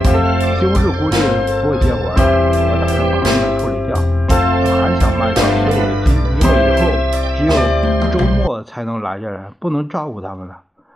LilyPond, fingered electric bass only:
\new Staff \with { instrumentName = "Fingered electric bass" } { \clef bass \time 6/8 \key f \major \tempo 4. = 57 f,,4. g,,4 ees,,8 | e,,4. g,,4 e,,8 | f,,4. g,,4 b,,8 | c,4. d,4 b,,8 | }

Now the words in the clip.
西红柿估计不会结果了，我打算把它们处理掉。我还想卖掉所有的鸡，因为以后只有周末才能来这儿，不能照顾他们了。